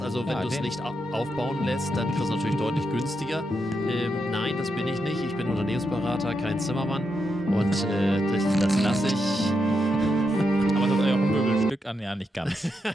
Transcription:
0.00 1.58 G2 soft
0.00 3.52 D3 soft
0.00 5.43 G3 soft
0.00 3.47 G4 soft
0.00 0.52 G4 soft
0.00 3.47 A#4 soft
0.00 3.52 A#4 soft
0.32 0.84 A#4 soft
0.66 1.17 G4 soft
0.97 1.48 A#4 soft
1.30 1.80 G4 soft
1.60 3.46 G2 soft
1.92 2.42 G3 soft
2.23 2.74 A#4 soft
2.55 3.06 G4 soft
2.87 3.37 A#4 soft
3.19 3.50 G4 soft
3.50 5.43 A2 soft
3.50 6.48 F3 medium
3.50 5.47 F4 soft
3.50 5.48 G4 medium
3.50 5.46 C5 soft
3.82 4.34 F4 soft
4.15 4.67 C5 soft
4.46 5.00 F4 soft
4.81 5.34 C5 soft
5.15 5.48 F4 soft
5.46 7.44 C2 soft
5.46 7.47 D#3 soft
5.46 7.43 G3 soft
5.46 7.27 D4 soft
5.46 7.46 D5 soft
5.82 6.35 D#3 soft
6.15 6.68 D5 soft
6.47 7.01 D#3 soft
6.47 7.49 F3 medium
6.81 7.34 D5 soft
7.15 7.48 D#4 soft
7.46 9.36 G2 medium
7.46 11.70 G3 soft
7.46 9.39 G3 medium
7.46 7.80 G4 soft
7.46 8.40 A#4 soft
7.46 11.26 D5 soft
7.46 11.25 A#5 soft
7.78 8.32 D4 soft
7.78 8.13 F4 soft
8.12 8.64 G3 soft
8.12 8.47 G4 medium
8.44 8.95 D4 soft
8.44 8.78 D4 soft
8.44 10.31 C5 medium
8.76 9.27 A#2 soft
8.76 9.11 D#4 medium
9.08 9.59 D4 soft
9.08 9.40 D4 medium
9.39 11.26 G2 medium
9.39 10.37 A3 medium
9.39 10.36 D4 medium
9.71 10.22 G3 soft
10.02 10.53 D3 medium
10.34 11.31 G3 loud
10.34 10.85 D4 soft
10.34 10.68 G4 medium
10.34 11.27 A#4 medium
10.66 11.17 D3 soft
10.66 10.99 A#4 medium
10.98 11.30 D4 soft
10.98 11.70 C5 medium
11.28 11.70 A2 medium
11.28 11.70 A3 loud
11.28 11.70 F4 soft
11.28 11.70 G4 medium
11.61 11.70 F4 soft

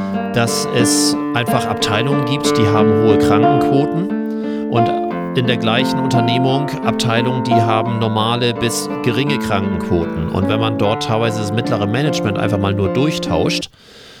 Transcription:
0.00 1.10 G2 medium
0.14 1.13 A#3 medium
0.47 1.12 D3 medium
0.80 1.34 D4 medium
1.13 1.79 D3 medium
1.48 2.44 A#3 medium
1.80 2.43 D3 medium
2.12 2.44 D4 medium
2.44 3.73 D3 medium
2.78 3.77 A3 medium
3.10 3.76 D4 medium
3.43 3.97 F4 medium
3.77 4.42 D4 medium
4.09 5.10 A3 medium
4.43 5.10 D4 medium
4.77 5.10 F4 medium
5.10 6.42 F2 medium
5.44 6.46 A3 soft
5.79 6.47 C3 soft
6.14 6.67 F4 medium
6.48 7.14 C3 medium
6.82 7.84 A3 medium
7.16 7.84 C3 soft
7.51 7.84 F4 medium
7.85 9.22 G2 medium
8.21 9.26 A#3 soft
8.55 9.26 D3 soft
8.90 9.25 D4 medium
9.27 10.77 A2 soft
9.63 10.80 G3 soft
10.02 10.80 E3 soft
10.42 10.81 C#4 medium
10.83 12.40 D3 medium
11.23 12.04 F3 soft
11.64 12.28 D4 soft
12.05 12.83 F3 soft
12.44 13.25 D4 soft
12.85 13.61 F3 soft
13.26 13.61 D4 soft

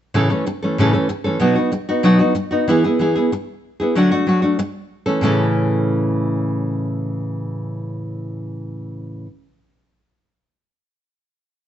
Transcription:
0.14 0.30 A2 medium
0.14 0.30 C#3 medium
0.14 0.30 E3 medium
0.14 0.30 A3 medium
0.14 0.29 C#4 medium
0.14 0.28 A4 medium
0.30 0.46 E3 soft
0.30 0.46 A3 medium
0.30 0.46 C#4 medium
0.30 0.45 A4 soft
0.46 muted nylon-string guitar stroke medium
0.63 0.79 E3 soft
0.63 0.78 A3 medium
0.63 0.78 C#4 medium
0.63 0.77 A4 medium
0.78 0.93 A2 medium
0.78 0.94 C#3 medium
0.78 0.94 E3 medium
0.78 0.93 A3 medium
0.78 0.93 C#4 medium
0.78 0.92 A4 loud
0.93 1.08 E3 medium
0.93 1.08 A3 soft
0.93 1.09 C#4 medium
0.93 1.09 A4 medium
1.09 muted nylon-string guitar stroke medium
1.24 1.40 E3 soft
1.24 1.40 A3 soft
1.24 1.41 C#4 medium
1.24 1.40 A4 medium
1.40 1.56 B2 medium
1.40 1.56 F#3 medium
1.40 1.56 B3 medium
1.40 1.56 D#4 medium
1.40 1.54 F#4 medium
1.55 1.71 B3 soft
1.55 1.72 D#4 soft
1.55 1.72 F#4 medium
1.72 muted nylon-string guitar stroke medium
1.89 2.03 B3 soft
1.89 2.04 D#4 soft
1.89 2.04 F#4 medium
2.03 2.19 B2 medium
2.03 2.19 F#3 medium
2.03 2.20 B3 medium
2.03 2.19 D#4 medium
2.03 2.18 F#4 medium
2.19 2.34 B3 soft
2.19 2.34 D#4 medium
2.19 2.35 F#4 medium
2.35 muted nylon-string guitar stroke medium
2.51 2.67 B3 soft
2.51 2.68 D#4 medium
2.51 2.67 F#4 medium
2.68 2.83 E3 medium
2.68 2.84 B3 medium
2.68 2.84 E4 medium
2.68 2.83 G#4 medium
2.84 3.00 B3 soft
2.84 3.00 E4 medium
2.84 3.00 G#4 medium
2.99 3.15 E3 medium
2.99 3.16 B3 medium
2.99 3.15 E4 medium
2.99 3.14 G#4 medium
3.15 3.31 B3 soft
3.15 3.32 E4 medium
3.15 3.31 G#4 medium
3.32 muted nylon-string guitar stroke medium
3.80 3.96 B3 soft
3.80 3.96 E4 medium
3.80 3.95 G#4 medium
3.95 4.11 D3 medium
3.95 4.11 F#3 medium
3.95 4.11 A3 medium
3.95 4.12 D4 medium
3.95 4.10 F#4 medium
4.11 4.26 A3 soft
4.11 4.27 D4 soft
4.11 4.27 F#4 medium
4.27 4.42 F#3 medium
4.27 4.43 A3 medium
4.27 4.42 D4 medium
4.27 4.41 F#4 medium
4.42 4.58 A3 soft
4.42 4.59 D4 soft
4.42 4.58 F#4 medium
4.59 muted nylon-string guitar stroke medium
5.06 5.22 E3 soft
5.06 5.22 A3 soft
5.06 5.22 C#4 medium
5.06 5.22 A4 medium
5.21 9.25 A2 medium
5.21 9.26 C#3 medium
5.21 9.26 E3 medium
5.21 9.27 A3 medium
5.21 9.27 C#4 medium
5.21 9.27 A4 medium

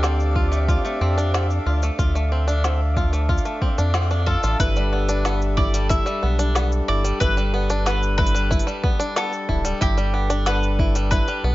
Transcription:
0.00 0.78 D2 loud
0.00 1.46 C4 medium
0.00 0.18 C4 medium
0.00 11.54 D4 medium
0.00 1.46 G4 medium
0.00 11.54 A4 medium
0.00 1.46 D5 medium
0.00 4.60 D5 medium
0.00 5.79 E5 medium
0.00 4.60 F5 medium
0.00 4.60 D6 medium
0.00 snare medium
0.00 shaker medium
0.20 shaker soft
0.36 0.50 F4 medium
0.36 kick medium
0.52 0.66 A3 medium
0.52 shaker medium
0.68 0.83 F4 medium
0.68 kick loud
0.68 shaker medium
0.85 0.99 A3 medium
0.85 shaker soft
1.00 1.59 F2 medium
1.00 1.16 C4 medium
1.18 1.32 D4 medium
1.18 shaker medium
1.34 1.49 C4 medium
1.34 snare medium
1.34 shaker medium
1.51 shaker soft
1.66 1.90 D2 medium
1.66 1.81 F4 medium
1.83 1.97 A3 medium
1.83 shaker medium
1.99 3.39 D2 loud
1.99 2.13 F4 medium
1.99 kick loud
1.99 shaker medium
2.15 2.30 A3 medium
2.15 shaker soft
2.32 2.46 C4 medium
2.47 2.62 D4 medium
2.47 shaker medium
2.64 2.79 C4 medium
2.64 snare medium
2.64 shaker medium
2.96 3.11 F4 medium
2.96 kick loud
2.96 shaker soft
3.13 3.27 A3 medium
3.13 shaker medium
3.29 3.44 F4 medium
3.29 kick loud
3.38 shaker soft
3.45 3.60 A3 medium
3.45 shaker soft
3.61 3.76 C4 medium
3.61 kick medium
3.78 4.36 F2 medium
3.78 3.93 D4 medium
3.78 shaker medium
3.94 4.10 C4 medium
3.94 snare loud
3.94 shaker soft
4.11 4.25 D4 medium
4.11 shaker soft
4.26 4.42 F4 medium
4.26 4.59 A4 medium
4.26 kick medium
4.43 4.55 A1 medium
4.43 4.58 F4 medium
4.43 shaker medium
4.59 5.99 G1 loud
4.59 11.54 G3 medium
4.59 4.74 E4 medium
4.59 5.53 B4 loud
4.59 kick loud
4.59 open hi-hat soft
4.59 shaker medium
4.76 4.91 G3 medium
4.76 shaker soft
4.93 5.07 B3 medium
5.09 5.23 D4 medium
5.09 open hi-hat medium
5.09 shaker medium
5.25 5.40 B3 medium
5.25 snare loud
5.25 open hi-hat soft
5.25 shaker medium
5.42 shaker soft
5.57 5.72 E4 medium
5.57 5.89 D5 loud
5.57 kick loud
5.74 5.89 G3 medium
5.74 open hi-hat medium
5.74 shaker medium
5.89 6.05 E4 medium
5.89 6.88 E5 loud
5.89 kick loud
5.89 open hi-hat soft
5.89 shaker medium
6.06 6.21 G3 medium
6.06 shaker soft
6.23 6.81 B1 medium
6.23 6.37 B3 medium
6.39 6.54 D4 medium
6.39 open hi-hat medium
6.39 shaker medium
6.55 6.71 B3 medium
6.55 snare loud
6.55 open hi-hat soft
6.55 shaker medium
6.72 shaker soft
6.88 7.12 G1 medium
6.88 7.03 E4 medium
6.88 7.20 D5 medium
7.04 7.19 G3 medium
7.04 open hi-hat medium
7.04 shaker medium
7.20 8.60 G1 medium
7.20 7.35 E4 medium
7.20 7.85 B4 loud
7.20 kick loud
7.20 open hi-hat soft
7.20 shaker medium
7.37 7.52 G3 medium
7.37 shaker soft
7.54 7.68 B3 medium
7.70 7.84 D4 medium
7.70 open hi-hat medium
7.70 shaker medium
7.86 8.01 B3 medium
7.86 8.16 B4 medium
7.86 snare loud
7.86 open hi-hat soft
7.86 shaker medium
8.03 shaker soft
8.18 8.33 E4 medium
8.18 9.19 B4 loud
8.18 kick loud
8.27 open hi-hat medium
8.35 8.49 G3 medium
8.35 shaker medium
8.51 8.65 E4 medium
8.51 kick loud
8.51 shaker medium
8.59 open hi-hat soft
8.67 8.82 G3 medium
8.67 shaker soft
8.84 8.98 B3 medium
8.84 kick loud
8.99 9.14 D4 medium
8.99 open hi-hat medium
9.16 9.32 B3 medium
9.16 9.81 A4 loud
9.16 snare loud
9.16 open hi-hat soft
9.16 shaker medium
9.33 shaker soft
9.49 9.73 D1 medium
9.49 9.63 E4 medium
9.49 kick medium
9.65 9.79 G3 medium
9.65 open hi-hat medium
9.65 shaker medium
9.81 11.21 G1 loud
9.81 9.96 E4 medium
9.81 10.43 G4 loud
9.81 kick loud
9.81 open hi-hat soft
9.81 shaker medium
9.97 10.12 G3 medium
9.97 shaker soft
10.14 10.28 B3 medium
10.30 10.45 D4 loud
10.30 open hi-hat medium
10.30 shaker medium
10.46 10.62 B3 medium
10.46 11.10 B4 medium
10.46 snare loud
10.46 open hi-hat soft
10.46 shaker medium
10.63 shaker soft
10.79 10.94 E4 medium
10.79 kick loud
10.95 11.10 G3 medium
10.95 open hi-hat medium
10.95 shaker medium
11.11 11.27 E4 medium
11.11 11.54 B4 loud
11.11 kick loud
11.11 open hi-hat soft
11.11 shaker medium
11.28 11.43 G3 medium
11.28 shaker soft
11.43 11.54 B1 medium
11.43 11.54 B3 medium

